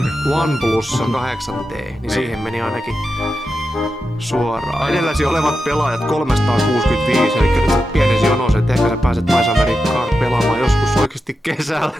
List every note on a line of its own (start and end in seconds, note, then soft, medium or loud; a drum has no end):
0.04 0.41 D2 medium
0.04 0.60 F6 medium
0.33 0.46 A#3 medium
0.33 0.46 D4 medium
0.33 0.47 F4 medium
0.60 0.80 G1 medium
0.60 0.74 D6 medium
0.88 1.15 F1 medium
0.88 1.03 B3 soft
0.88 1.04 D4 soft
0.88 1.04 G4 medium
0.88 1.18 C6 medium
1.16 1.44 G1 medium
1.16 1.61 B5 medium
1.47 1.73 B1 medium
1.47 1.61 B3 soft
1.47 1.61 D4 soft
1.47 1.62 G4 soft
1.75 2.13 C2 medium
2.06 2.19 C4 medium
2.06 2.19 D#4 soft
2.06 2.20 G4 medium
2.33 2.70 G2 medium
2.33 2.50 G5 medium
2.48 2.92 A#5 medium
2.63 2.75 C4 soft
2.63 2.76 D#4 soft
2.63 2.76 G4 medium
2.90 3.26 G#1 medium
2.90 3.06 C6 medium
3.04 3.46 D6 medium
3.18 3.31 C4 soft
3.18 3.31 D#4 soft
3.18 3.32 G#4 soft
3.46 3.83 D#2 medium
3.46 3.85 C6 medium
3.73 3.86 C4 soft
3.73 3.87 D#4 soft
3.73 3.87 G#4 medium
4.01 4.38 A#1 medium
4.30 4.43 A#3 medium
4.30 4.43 D4 medium
4.30 4.43 F4 medium
4.57 4.94 D2 medium
4.57 4.74 A#5 medium
4.72 5.16 D6 medium
4.86 4.99 A#3 medium
4.86 4.99 D4 medium
4.86 4.99 F4 medium
5.14 5.51 D#2 medium
5.14 6.00 D#6 loud
5.42 5.55 A#3 medium
5.42 5.55 D#4 soft
5.42 5.56 G4 medium
5.71 6.08 A#1 medium
5.99 6.12 A#3 medium
5.99 6.13 D#4 medium
5.99 6.13 G4 medium
6.28 6.65 G#1 medium
6.28 6.85 G#4 medium
6.28 kick medium
6.28 crash medium
6.56 6.69 C4 medium
6.56 6.69 D#4 soft
6.56 6.70 G#4 medium
6.56 snare medium
6.84 7.21 D#2 medium
6.84 7.42 C5 loud
6.84 kick medium
7.12 7.25 C4 medium
7.12 7.25 D#4 medium
7.12 7.25 G#4 medium
7.12 snare medium
7.40 7.76 F1 medium
7.40 7.68 A#4 loud
7.40 kick medium
7.54 snare soft
7.67 7.79 C4 medium
7.67 7.80 F4 medium
7.67 7.80 G#4 medium
7.67 7.81 A#4 medium
7.67 snare medium
7.95 8.30 G#1 medium
7.95 8.34 C5 medium
7.95 kick medium
8.21 8.34 C4 medium
8.21 8.34 F4 medium
8.21 8.34 G#4 medium
8.21 snare medium
8.49 8.84 A#1 medium
8.49 kick medium
8.75 8.88 A#3 medium
8.75 8.88 D4 medium
8.75 8.89 F4 medium
8.75 snare medium
9.03 9.38 F2 loud
9.03 kick medium
9.28 9.42 A#3 medium
9.28 9.42 D4 medium
9.28 9.42 F4 medium
9.28 9.54 F5 medium
9.28 snare medium
9.55 9.92 D#2 medium
9.55 9.61 D#5 loud
9.55 kick medium
9.67 10.10 C5 medium
9.83 9.96 A#3 medium
9.83 9.97 D#4 medium
9.83 9.97 G4 medium
9.83 snare medium
10.08 10.48 A#1 medium
10.08 10.65 A#4 medium
10.08 kick medium
10.40 10.52 A#3 medium
10.40 10.52 D#4 medium
10.40 10.52 G4 medium
10.40 snare medium
10.64 11.03 G#1 medium
10.64 11.06 G#4 medium
10.64 kick medium
10.94 11.06 C4 medium
10.94 11.06 D#4 medium
10.94 11.06 G#4 medium
10.94 snare medium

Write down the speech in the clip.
on, OnePlus 8T, niin, siihen meni ainakin suoraan. Ainakin- Edelläsi olevat pelaajat 365, eli nyt sä oot pienesi jonossa, että ehkä sä pääset Mais Amerikkaan pelaamaan joskus oikeasti kesällä.